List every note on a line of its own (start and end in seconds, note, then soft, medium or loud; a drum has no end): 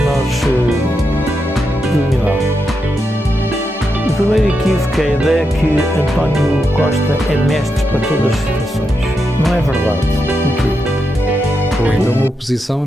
0.00 0.69 F#3 medium
0.00 0.70 A3 medium
0.00 2.10 B3 medium
0.00 0.69 D4 medium
0.00 2.09 D4 medium
0.00 0.11 D4 medium
0.00 0.12 A4 medium
0.00 0.13 B4 loud
0.00 0.69 B4 loud
0.12 0.36 B1 medium
0.12 0.25 D4 medium
0.12 0.25 A4 medium
0.12 0.26 B4 medium
0.12 open hi-hat medium
0.27 muted clean electric guitar stroke soft
0.42 kick medium
0.42 snare loud
0.42 clap medium
0.42 closed hi-hat medium
0.55 0.68 B1 medium
0.55 muted clean electric guitar stroke soft
0.68 0.93 E2 loud
0.68 2.11 E3 medium
0.68 2.09 G3 medium
0.68 0.84 D4 medium
0.68 2.10 E4 medium
0.68 0.84 G4 medium
0.68 2.11 G4 medium
0.68 0.82 B4 medium
0.68 2.09 C#5 medium
0.68 open hi-hat medium
0.84 muted clean electric guitar stroke soft
0.98 1.21 D2 medium
0.98 muted clean electric guitar stroke soft
0.98 kick loud
0.98 closed hi-hat medium
1.12 muted clean electric guitar stroke soft
1.26 1.49 E2 medium
1.26 1.42 D4 medium
1.26 1.42 G4 medium
1.26 1.41 B4 loud
1.26 open hi-hat medium
1.42 muted clean electric guitar stroke soft
1.56 1.78 B1 medium
1.56 muted clean electric guitar stroke soft
1.56 kick loud
1.56 snare loud
1.56 clap medium
1.56 closed hi-hat medium
1.70 muted clean electric guitar stroke soft
1.83 2.12 F#1 medium
1.83 1.98 D4 medium
1.83 1.98 G4 medium
1.83 1.97 B4 medium
1.83 snare soft
1.83 open hi-hat medium
1.98 2.11 D4 soft
1.98 2.10 G4 medium
1.98 2.09 B4 medium
2.12 2.34 G1 loud
2.12 2.95 G3 medium
2.12 4.35 G3 medium
2.12 2.95 D4 medium
2.12 9.70 D4 medium
2.12 2.96 A4 medium
2.12 2.96 B4 medium
2.12 2.95 B4 medium
2.12 muted clean electric guitar stroke soft
2.12 kick loud
2.12 closed hi-hat medium
2.27 2.39 D4 medium
2.27 2.40 A4 medium
2.27 2.41 B4 medium
2.40 2.63 G1 medium
2.40 2.51 D4 medium
2.40 2.52 A4 medium
2.40 2.52 B4 medium
2.40 open hi-hat medium
2.54 muted clean electric guitar stroke soft
2.68 muted clean electric guitar stroke soft
2.68 kick loud
2.68 snare loud
2.68 clap medium
2.68 closed hi-hat medium
2.83 2.94 G1 medium
2.83 2.98 D4 medium
2.83 2.98 A4 medium
2.83 2.97 B4 medium
2.96 3.19 A2 medium
2.96 4.35 A3 medium
2.96 5.20 A3 medium
2.96 4.35 G4 medium
2.96 4.35 D5 medium
2.96 muted clean electric guitar stroke soft
2.96 open hi-hat medium
3.12 muted clean electric guitar stroke soft
3.25 3.47 A1 medium
3.25 kick loud
3.25 closed hi-hat medium
3.39 muted clean electric guitar stroke soft
3.51 3.67 E4 medium
3.51 3.66 G4 medium
3.51 3.64 D5 medium
3.51 open hi-hat medium
3.66 muted clean electric guitar stroke soft
3.81 4.04 A1 medium
3.81 muted clean electric guitar stroke soft
3.81 kick loud
3.81 snare loud
3.81 clap medium
3.81 closed hi-hat medium
3.95 4.07 E4 medium
3.95 4.08 G4 medium
3.95 4.08 D5 medium
4.08 4.32 A#1 medium
4.08 muted clean electric guitar stroke soft
4.08 snare soft
4.08 open hi-hat medium
4.23 muted clean electric guitar stroke soft
4.36 4.60 B1 loud
4.36 5.21 A3 medium
4.36 6.61 B3 medium
4.36 5.21 F#4 medium
4.36 5.21 C#5 medium
4.36 muted clean electric guitar stroke soft
4.36 kick loud
4.36 closed hi-hat medium
4.50 4.64 F#4 medium
4.50 4.65 A4 medium
4.50 4.65 D5 medium
4.65 4.88 B1 medium
4.65 4.77 F#4 medium
4.65 4.77 A4 medium
4.65 4.78 D5 medium
4.65 open hi-hat medium
4.82 muted clean electric guitar stroke soft
4.93 kick medium
4.93 snare loud
4.93 clap medium
4.93 closed hi-hat medium
5.08 5.19 B1 medium
5.08 muted clean electric guitar stroke soft
5.20 5.51 E2 medium
5.20 6.62 E3 medium
5.20 6.61 G3 medium
5.20 6.61 E4 medium
5.20 5.36 G4 medium
5.20 6.62 G4 medium
5.20 5.36 B4 medium
5.20 6.61 B4 medium
5.20 5.35 D5 medium
5.20 open hi-hat medium
5.36 muted clean electric guitar stroke soft
5.50 5.80 D2 medium
5.50 muted clean electric guitar stroke soft
5.50 kick loud
5.50 closed hi-hat medium
5.65 muted clean electric guitar stroke soft
5.78 6.10 E2 medium
5.78 5.93 G4 medium
5.78 5.92 B4 loud
5.78 5.92 D5 medium
5.78 open hi-hat medium
5.93 muted clean electric guitar stroke soft
6.07 6.30 B1 medium
6.07 muted clean electric guitar stroke soft
6.07 kick loud
6.07 snare loud
6.07 clap loud
6.07 closed hi-hat medium
6.21 muted clean electric guitar stroke soft
6.35 6.58 F#1 medium
6.35 6.50 G4 medium
6.35 6.50 B4 medium
6.35 6.49 D5 medium
6.35 snare soft
6.35 open hi-hat medium
6.50 6.62 G4 soft
6.50 6.62 B4 soft
6.50 6.61 D5 soft
6.63 6.86 G1 loud
6.63 8.87 G3 medium
6.63 7.47 B3 medium
6.63 7.47 A4 medium
6.63 7.47 B4 medium
6.63 7.47 D5 medium
6.63 muted clean electric guitar stroke soft
6.63 kick loud
6.63 closed hi-hat medium
6.78 6.91 B3 medium
6.78 6.92 G4 medium
6.78 6.92 A4 medium
6.92 7.14 G1 medium
6.92 7.03 B3 medium
6.92 7.04 G4 medium
6.92 7.04 A4 medium
6.92 open hi-hat medium
7.07 muted clean electric guitar stroke soft
7.19 muted clean electric guitar stroke soft
7.19 kick medium
7.19 snare loud
7.19 clap medium
7.19 closed hi-hat medium
7.33 7.45 G1 medium
7.33 7.49 B3 medium
7.33 7.47 G4 medium
7.33 7.47 A4 medium
7.48 7.70 A1 medium
7.48 8.87 A3 medium
7.48 9.72 A3 medium
7.48 8.87 G4 medium
7.48 8.87 C#5 medium
7.48 muted clean electric guitar stroke soft
7.48 open hi-hat medium
7.61 muted clean electric guitar stroke soft
7.76 kick loud
7.76 closed hi-hat medium
7.89 8.02 A2 medium
7.89 muted clean electric guitar stroke soft
8.02 8.18 G4 medium
8.02 8.17 A4 medium
8.02 8.16 D5 medium
8.02 open hi-hat medium
8.17 8.30 A2 medium
8.17 muted clean electric guitar stroke soft
8.33 8.44 A1 medium
8.33 muted clean electric guitar stroke soft
8.33 kick loud
8.33 snare loud
8.33 clap loud
8.33 closed hi-hat medium
8.46 8.58 B1 medium
8.46 8.59 G4 medium
8.46 8.60 A4 medium
8.46 8.60 D5 medium
8.60 muted clean electric guitar stroke soft
8.60 open hi-hat medium
8.74 8.86 A1 medium
8.74 muted clean electric guitar stroke soft
8.89 9.11 B1 loud
8.89 9.72 F#3 medium
8.89 11.13 B3 medium
8.89 9.72 D4 medium
8.89 9.72 B4 medium
8.89 muted clean electric guitar stroke soft
8.89 kick loud
8.89 closed hi-hat medium
9.03 9.16 F#4 medium
9.03 9.17 A4 medium
9.03 9.17 D5 medium
9.16 9.39 B1 loud
9.16 9.28 F#4 medium
9.16 9.29 A4 medium
9.16 9.30 D5 medium
9.16 open hi-hat medium
9.32 muted clean electric guitar stroke medium
9.45 kick loud
9.45 snare loud
9.45 clap medium
9.45 closed hi-hat medium
9.59 9.70 B1 medium
9.59 muted clean electric guitar stroke medium
9.73 9.96 E2 medium
9.73 11.13 E3 medium
9.73 11.12 B3 medium
9.73 12.28 D4 medium
9.73 9.88 G4 medium
9.73 11.13 G4 medium
9.73 11.12 G4 medium
9.73 9.87 B4 medium
9.73 11.12 D5 loud
9.73 9.86 D5 medium
9.73 open hi-hat medium
9.87 muted clean electric guitar stroke soft
10.01 10.24 D2 medium
10.01 muted clean electric guitar stroke soft
10.01 kick loud
10.01 closed hi-hat medium
10.16 muted clean electric guitar stroke soft
10.29 10.52 E2 medium
10.29 10.44 G4 medium
10.29 10.44 B4 medium
10.29 10.43 D5 medium
10.29 open hi-hat medium
10.44 muted clean electric guitar stroke soft
10.58 10.81 B1 medium
10.58 muted clean electric guitar stroke soft
10.58 kick loud
10.58 snare loud
10.58 clap medium
10.58 closed hi-hat medium
10.71 muted clean electric guitar stroke soft
10.85 11.15 F#1 medium
10.85 11.00 G4 medium
10.85 10.99 B4 medium
10.85 10.98 D5 medium
10.85 snare soft
10.85 open hi-hat medium
10.99 11.12 G4 soft
10.99 11.12 B4 medium
10.99 11.11 D5 medium
11.15 11.37 G1 loud
11.15 11.99 G3 medium
11.15 11.98 D4 medium
11.15 11.99 A4 medium
11.15 11.99 B4 medium
11.15 11.98 B4 medium
11.15 11.99 F#5 medium
11.15 muted clean electric guitar stroke soft
11.15 kick loud
11.15 closed hi-hat medium
11.27 11.41 D4 medium
11.27 11.42 A4 medium
11.27 11.43 B4 medium
11.42 11.66 G1 loud
11.42 11.54 D4 soft
11.42 11.55 A4 medium
11.42 11.55 B4 medium
11.42 open hi-hat medium
11.57 muted clean electric guitar stroke soft
11.71 muted clean electric guitar stroke soft
11.71 kick medium
11.71 snare loud
11.71 clap medium
11.71 closed hi-hat medium
11.85 11.97 G1 medium
11.85 12.06 D4 medium
11.85 11.99 A4 medium
11.85 11.99 B4 medium
11.99 12.22 A2 medium
11.99 12.28 G3 medium
11.99 12.28 A3 medium
11.99 12.28 G4 medium
11.99 12.28 E5 medium
11.99 muted clean electric guitar stroke soft
11.99 open hi-hat medium
12.13 muted clean electric guitar stroke soft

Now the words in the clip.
nós uh, eliminar. O primeiro equívoco é a ideia que António Costa é mestre para todas as situações. Não é verdade. Porquê? Ou então a oposição